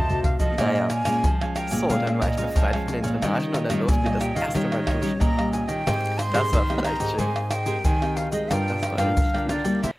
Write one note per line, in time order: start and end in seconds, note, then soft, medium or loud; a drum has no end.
0.00 0.34 C3 medium
0.00 0.55 C3 medium
0.00 0.23 A5 medium
0.09 0.53 A3 medium
0.09 0.53 D#4 medium
0.09 0.54 F#4 medium
0.09 0.39 A4 soft
0.09 0.39 C5 soft
0.09 0.38 D#5 soft
0.09 surdo medium
0.09 pandeiro soft
0.09 shaker soft
0.24 0.39 F5 medium
0.24 pandeiro medium
0.24 surdo medium
0.39 0.55 F3 medium
0.39 0.56 A4 soft
0.39 0.56 C5 soft
0.39 0.55 D#5 soft
0.39 0.91 D#5 medium
0.39 pandeiro medium
0.39 shaker medium
0.39 surdo loud
0.58 1.21 A#2 medium
0.58 1.01 A#2 loud
0.58 0.89 G#3 soft
0.58 0.89 C#4 medium
0.58 0.89 F4 medium
0.58 0.88 A#4 medium
0.58 0.89 C#5 medium
0.58 0.90 F5 medium
0.58 0.90 G#5 medium
0.58 pandeiro medium
0.58 tamborim medium
0.58 shaker medium
0.58 surdo medium
0.75 pandeiro soft
0.75 shaker soft
0.89 1.04 A#4 soft
0.89 1.04 C#5 medium
0.89 1.04 F5 soft
0.89 1.29 G#5 medium
0.89 1.05 G#5 soft
0.89 pandeiro medium
0.89 tamborim medium
0.89 shaker medium
1.05 1.21 A#2 medium
1.05 1.34 G#3 medium
1.05 1.35 C#4 medium
1.05 1.35 F4 medium
1.05 1.15 A#4 medium
1.05 1.15 C#5 medium
1.05 1.16 F5 medium
1.05 1.16 G#5 medium
1.05 pandeiro medium
1.05 tamborim medium
1.05 shaker medium
1.24 1.87 F3 soft
1.24 1.67 F3 medium
1.24 pandeiro medium
1.24 shaker medium
1.24 surdo loud
1.41 1.69 G#3 medium
1.41 1.69 C#4 medium
1.41 1.69 F4 medium
1.41 1.55 C#5 soft
1.41 1.56 F5 soft
1.41 1.56 G#5 medium
1.41 pandeiro soft
1.41 tamborim medium
1.41 shaker soft
1.56 1.72 A#4 medium
1.56 1.72 C#5 medium
1.56 1.71 F5 medium
1.56 1.92 G5 medium
1.56 1.70 G#5 medium
1.56 pandeiro medium
1.56 tamborim medium
1.56 shaker medium
1.71 1.87 A#2 medium
1.71 1.84 G#3 medium
1.71 1.84 C#4 medium
1.71 1.84 F4 medium
1.71 1.88 C#5 soft
1.71 1.88 F5 soft
1.71 1.87 G#5 soft
1.71 pandeiro medium
1.71 shaker medium
1.89 2.46 A#2 medium
1.89 2.53 A#2 medium
1.89 2.21 G#3 medium
1.89 2.22 C#4 medium
1.89 2.22 F4 medium
1.89 2.20 A#4 medium
1.89 2.21 C#5 medium
1.89 2.23 F5 medium
1.89 2.21 F5 medium
1.89 2.22 G#5 medium
1.89 pandeiro medium
1.89 shaker medium
1.89 surdo medium
2.07 pandeiro soft
2.07 tamborim medium
2.07 shaker soft
2.21 2.36 A#4 medium
2.21 2.36 C#5 medium
2.21 2.89 D#5 medium
2.21 2.37 F5 soft
2.21 2.37 G#5 medium
2.21 pandeiro medium
2.21 tamborim medium
2.21 shaker medium
2.21 surdo medium
2.37 2.67 G#3 medium
2.37 2.67 C#4 medium
2.37 2.67 F4 medium
2.37 2.48 A#4 medium
2.37 2.48 C#5 medium
2.37 2.48 F5 medium
2.37 2.48 G#5 medium
2.37 pandeiro medium
2.37 shaker medium
2.55 2.98 F3 medium
2.55 3.19 F3 medium
2.55 2.71 A#4 medium
2.55 2.71 C#5 medium
2.55 2.72 F5 medium
2.55 2.71 G#5 medium
2.55 pandeiro medium
2.55 shaker medium
2.55 surdo loud
2.72 3.18 G#3 medium
2.72 3.18 C#4 medium
2.72 3.18 F4 medium
2.72 3.03 C#5 soft
2.72 3.02 F5 soft
2.72 3.01 G#5 soft
2.72 pandeiro soft
2.72 tamborim medium
2.72 shaker soft
2.88 pandeiro medium
2.88 shaker medium
3.02 3.19 A#2 medium
3.02 3.20 C#5 soft
3.02 3.20 F5 soft
3.02 3.19 G#5 soft
3.02 pandeiro medium
3.02 shaker medium
3.21 3.85 D#3 medium
3.21 3.65 D#3 medium
3.21 3.67 G3 medium
3.21 3.67 C#4 medium
3.21 3.53 D#4 medium
3.21 3.67 F4 medium
3.21 3.53 G4 medium
3.21 3.54 C#5 medium
3.21 3.54 D#5 medium
3.21 pandeiro medium
3.21 tamborim medium
3.21 shaker medium
3.21 surdo medium
3.40 pandeiro soft
3.40 shaker soft
3.54 3.68 D#4 soft
3.54 3.69 G4 soft
3.54 3.69 C#5 soft
3.54 3.69 D#5 soft
3.54 pandeiro medium
3.54 tamborim medium
3.54 shaker medium
3.69 3.85 D#3 medium
3.69 3.99 G3 medium
3.69 3.99 C#4 medium
3.69 3.79 D#4 medium
3.69 3.99 F4 medium
3.69 3.80 G4 medium
3.69 3.80 C#5 medium
3.69 3.80 D#5 medium
3.69 pandeiro medium
3.69 tamborim medium
3.69 shaker medium
3.88 4.31 A#2 medium
3.88 4.51 A#2 medium
3.88 4.22 G#5 medium
3.88 pandeiro medium
3.88 shaker medium
3.88 surdo loud
4.05 4.50 G3 medium
4.05 4.50 C#4 medium
4.05 4.50 F4 medium
4.05 4.19 G4 soft
4.05 4.19 C#5 soft
4.05 4.20 D#5 medium
4.05 pandeiro soft
4.05 tamborim medium
4.05 shaker soft
4.19 4.36 D#4 medium
4.19 4.36 G4 medium
4.19 4.35 C#5 medium
4.19 4.34 D#5 medium
4.19 4.38 G5 medium
4.19 pandeiro medium
4.19 tamborim medium
4.19 shaker medium
4.35 4.51 D#3 medium
4.35 4.53 G4 soft
4.35 4.52 C#5 soft
4.35 4.52 D#5 medium
4.35 4.56 F5 medium
4.35 pandeiro medium
4.35 shaker medium
4.54 5.11 D#3 medium
4.54 5.17 D#3 medium
4.54 4.99 G3 medium
4.54 4.99 C#4 medium
4.54 4.84 D#4 medium
4.54 4.99 F4 medium
4.54 4.85 G4 medium
4.54 5.22 C#5 medium
4.54 4.86 C#5 medium
4.54 4.86 D#5 medium
4.54 pandeiro medium
4.54 shaker medium
4.54 surdo medium
4.72 pandeiro soft
4.72 tamborim medium
4.72 shaker soft
4.86 5.00 D#4 soft
4.86 5.00 G4 medium
4.86 5.01 C#5 medium
4.86 5.01 D#5 soft
4.86 pandeiro medium
4.86 tamborim medium
4.86 surdo medium
5.01 5.31 G3 medium
5.01 5.31 C#4 medium
5.01 5.12 D#4 medium
5.01 5.31 F4 medium
5.01 5.12 G4 medium
5.01 5.12 C#5 medium
5.01 5.12 D#5 medium
5.01 pandeiro medium
5.01 shaker medium
5.20 5.63 A#2 medium
5.20 5.84 A#2 medium
5.20 5.35 D#4 medium
5.20 5.36 G4 medium
5.20 5.36 C#5 medium
5.20 5.36 D#5 medium
5.20 5.51 A#5 medium
5.20 pandeiro medium
5.20 shaker medium
5.20 surdo loud
5.37 5.82 G3 medium
5.37 5.82 C#4 medium
5.37 5.82 F4 medium
5.37 5.68 G4 soft
5.37 5.67 C#5 soft
5.37 5.66 D#5 soft
5.37 pandeiro soft
5.37 tamborim medium
5.37 shaker soft
5.52 5.69 G#5 medium
5.52 pandeiro medium
5.52 shaker medium
5.68 5.83 D#3 medium
5.68 5.85 G4 soft
5.68 5.84 C#5 soft
5.68 5.84 D#5 soft
5.68 6.20 G5 medium
5.68 pandeiro medium
5.68 shaker medium
5.86 6.29 G#2 loud
5.86 6.49 G#3 medium
5.86 6.17 C4 medium
5.86 6.18 G4 medium
5.86 6.17 G#4 medium
5.86 6.18 A#4 medium
5.86 6.18 C5 medium
5.86 6.19 D#5 medium
5.86 6.19 G5 medium
5.86 pandeiro medium
5.86 tamborim medium
5.86 shaker medium
5.86 surdo medium
6.04 pandeiro soft
6.04 shaker soft
6.18 6.33 G#4 soft
6.18 6.34 C5 soft
6.18 6.34 D#5 soft
6.18 6.34 G5 soft
6.18 6.84 C6 loud
6.18 pandeiro medium
6.18 tamborim medium
6.18 shaker medium
6.34 6.49 G#2 medium
6.34 6.63 C4 medium
6.34 6.63 G4 medium
6.34 6.44 G#4 medium
6.34 6.63 A#4 medium
6.34 6.45 C5 medium
6.34 6.45 D#5 medium
6.34 6.45 G5 medium
6.34 pandeiro medium
6.34 tamborim medium
6.34 shaker medium
6.53 7.15 D#3 medium
6.53 6.95 D#3 loud
6.53 pandeiro medium
6.53 shaker medium
6.53 surdo loud
6.69 6.97 C4 medium
6.69 6.97 G4 medium
6.69 6.98 A#4 medium
6.69 6.84 C5 soft
6.69 6.84 D#5 soft
6.69 6.85 G5 medium
6.69 pandeiro soft
6.69 tamborim medium
6.69 shaker soft
6.84 7.00 G#4 medium
6.84 7.01 C5 medium
6.84 7.00 D#5 medium
6.84 6.99 G5 medium
6.84 7.20 A#5 loud
6.84 pandeiro medium
6.84 tamborim medium
6.84 shaker medium
7.00 7.15 G#2 medium
7.00 7.12 C4 medium
7.00 7.12 G4 medium
7.00 7.13 A#4 medium
7.00 7.17 C5 soft
7.00 7.17 D#5 soft
7.00 7.16 G5 medium
7.00 pandeiro medium
7.00 shaker medium
7.18 7.75 G#2 medium
7.18 7.81 G#3 medium
7.18 7.49 C4 medium
7.18 7.50 G#4 medium
7.18 7.50 A#4 medium
7.18 7.51 C5 medium
7.18 7.51 D#5 medium
7.18 7.52 G#5 loud
7.18 pandeiro medium
7.18 shaker medium
7.18 surdo medium
7.36 pandeiro soft
7.36 tamborim medium
7.36 shaker soft
7.51 7.65 G#4 soft
7.51 7.65 C5 medium
7.51 7.66 D#5 medium
7.51 7.86 G5 medium
7.51 7.66 G5 soft
7.51 pandeiro medium
7.51 tamborim medium
7.51 shaker medium
7.66 7.95 C4 medium
7.66 7.95 G4 medium
7.66 7.76 G#4 medium
7.66 7.95 A#4 medium
7.66 7.77 C5 medium
7.66 7.77 D#5 medium
7.66 7.77 G5 medium
7.66 pandeiro medium
7.66 shaker medium
7.84 8.47 D#3 medium
7.84 8.27 D#3 medium
7.84 8.00 G#4 medium
7.84 8.00 C5 medium
7.84 8.01 D#5 medium
7.84 8.01 G5 medium
7.84 8.18 G#5 medium
7.84 pandeiro medium
7.84 shaker medium
7.84 surdo loud
8.02 8.46 C4 medium
8.02 8.46 G4 medium
8.02 8.46 A#4 medium
8.02 8.33 C5 soft
8.02 8.32 D#5 soft
8.02 8.31 G5 soft
8.02 pandeiro soft
8.02 tamborim medium
8.02 shaker soft
8.16 8.31 F5 medium
8.16 pandeiro medium
8.16 shaker medium
8.32 8.47 G#3 medium
8.32 8.50 C5 soft
8.32 8.53 D#5 medium
8.32 8.49 D#5 soft
8.32 8.49 G5 soft
8.32 pandeiro medium
8.32 shaker medium
8.51 8.93 G2 medium
8.51 9.14 G3 medium
8.51 8.82 D4 medium
8.51 8.81 F4 medium
8.51 8.82 F4 medium
8.51 8.82 A#4 medium
8.51 8.83 D5 medium
8.51 9.00 G5 loud
8.51 8.83 G5 medium
8.51 pandeiro medium
8.51 tamborim medium
8.51 shaker medium
8.51 surdo medium
8.68 pandeiro soft
8.68 shaker soft
8.82 8.97 F4 soft
8.82 8.98 A#4 soft
8.82 8.98 D5 soft
8.82 8.99 G5 soft
8.82 pandeiro medium
8.82 tamborim medium
8.82 shaker medium
8.98 9.13 G2 medium
8.98 9.27 D4 medium
8.98 9.08 F4 medium
8.98 9.27 F4 medium
8.98 9.09 A#4 medium
8.98 9.28 A#4 medium
8.98 9.09 D5 medium
8.98 9.49 F5 medium
8.98 9.09 G5 medium
8.98 pandeiro medium
8.98 tamborim medium
8.98 shaker medium
9.17 9.59 D3 medium
9.17 9.80 D3 medium
9.17 pandeiro medium
9.17 shaker medium
9.17 surdo loud
9.34 9.62 D4 medium
9.34 9.62 F4 medium
9.34 9.62 A#4 medium
9.34 9.48 A#4 soft
9.34 9.49 D5 medium
9.34 9.49 G5 medium
9.34 pandeiro soft
9.34 tamborim medium
9.34 shaker soft
9.49 9.65 F4 medium
9.49 9.65 A#4 medium
9.49 9.80 D5 medium
9.49 9.64 D5 medium
9.49 9.63 G5 medium
9.49 pandeiro medium
9.49 tamborim medium
9.49 shaker medium
9.64 9.79 G3 medium
9.64 9.91 A#3 medium
9.64 9.91 C#4 medium
9.64 9.91 E4 medium
9.64 9.82 A#4 soft
9.64 9.81 D5 soft
9.64 9.81 G5 soft
9.64 pandeiro medium
9.64 shaker medium
9.82 9.91 C3 medium
9.82 9.91 E4 medium
9.82 9.91 A#4 medium
9.82 9.91 C5 medium
9.82 9.91 E5 medium
9.82 pandeiro medium
9.82 shaker medium
9.82 surdo medium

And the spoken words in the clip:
Naja. So, dann war ich befreit von den Drainagen und dann durften wir das erste Mal duschen. Das war vielleicht schön. Das war richtig gut.